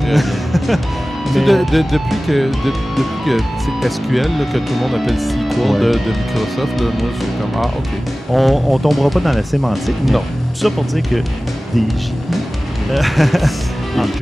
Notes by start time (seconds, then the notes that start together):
Already playing: B2 F#3 B3 F#5
0.00 B1
0.20 B1, snare
0.31 snare
0.41 B1, mid tom
0.62 B1, snare
0.73 floor tom
0.83 E1 E2 B2 E3 B5, kick, crash
1.06 D2
1.16 B5
1.26 E1, snare, crash
1.48 E1 A5
1.68 E1 G5, kick, crash
1.89 E1 A5, kick
2.10 E1, snare, crash
2.32 D2
2.53 A1 A2 E3 A3 C#6, kick, crash
2.75 A1, kick, snare
2.87 C#6
2.96 E2, snare, crash
3.18 A1 B5
3.39 A1 A5, kick, crash
3.60 A1 B5, kick
3.81 A1, snare, crash
4.02 C#2
4.23 D2 D3 A3 D4 F#5, kick, crash
4.45 B1, snare
4.56 F#5
4.66 D2, snare, crash
4.87 D2 E5
5.09 D2 D5, kick, crash
5.30 D2 E5, kick
5.50 D2, snare, crash
5.71 B1 D5
5.93 B1 B2 F#3 B3 D#5, kick, crash
6.15 B1, kick, snare
6.35 F#2, snare, crash
6.56 B1
6.79 B1, kick, crash
7.00 B1, kick
7.20 B1, snare, crash
7.42 B1, high tom
7.54 floor tom
7.64 E1 E2 B2, kick, open hi-hat
7.74 E1 E2 B2
7.85 A1 A2 E3, kick, open hi-hat
7.94 E1 E2 B2
8.05 muted picked electric bass stroke, muted overdriven electric guitar stroke, snare, open hi-hat
8.27 E1 E2 B2, open hi-hat
8.37 E1 E2 B2
8.48 E1 E2 B2, kick, open hi-hat
8.69 E1 E2 B2, open hi-hat
8.79 E1 E2 B2
8.89 E1 E2 B2, snare, open hi-hat
9.00 E1 E2 B2
9.12 G1 G2 D3, kick, open hi-hat
9.22 E1 E2 B2, snare
9.33 muted overdriven electric guitar stroke, muted picked electric bass stroke, kick, open hi-hat
9.43 muted picked electric bass stroke, muted overdriven electric guitar stroke
9.54 muted picked electric bass stroke, muted overdriven electric guitar stroke, open hi-hat
9.64 E1 E2 B2
9.75 E1 E2 B2, snare, open hi-hat
9.86 A1 A2 E3, kick
9.97 E1 E2 B2, open hi-hat
10.07 D2 D3 A3, kick
10.18 E1 E2 B2, open hi-hat
10.29 E1 E2 B2
10.40 open hi-hat
10.61 E1 E2 B2, snare, open hi-hat
10.72 E1 E2 B2
10.83 E1 E2 B2, open hi-hat
11.04 E1 E2 B2, kick, open hi-hat
11.15 E1 E2 B2
11.26 A1 A2 E3, kick, open hi-hat
11.37 E1 E2 B2
11.47 muted overdriven electric guitar stroke, muted picked electric bass stroke, snare, open hi-hat
11.58 snare
11.67 E1 E2 B2, open hi-hat
11.78 E1 E2 B2
11.88 E1 E2 B2, kick, open hi-hat
12.10 E1 E2 B2, open hi-hat
12.22 E1 E2 B2
12.32 E1 E2 B2, snare, open hi-hat
12.43 E1 E2 B2
12.52 G1 G2 D3, kick, open hi-hat
12.63 E1 E2 B2, snare
12.73 A1 A2 E3 A3, kick, open hi-hat
12.95 E1 E2 B2 E3, kick, open hi-hat
13.16 G1 G2 D3 G3, snare, open hi-hat
13.29 snare
13.38 D2 D3 A3 D4, kick, open hi-hat
13.59 B1 B2 F#3 B3, kick, open hi-hat
13.81 E1 E2 B2 E3 G4, open hi-hat
14.02 G1 G2 D3 E4, snare, open hi-hat
14.14 D2 D3 A3, kick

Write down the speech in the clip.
très bien. Mais, de- de- depuis que, de- depuis que c'est SQL là, que tout le monde appelle SQL Ouais. de, de Microsoft, là, moi, je suis comme Ah, OK. on, on tombera pas dans la sémantique, mais non. tout ça pour dire que DJI, Mm. Euh, Ah,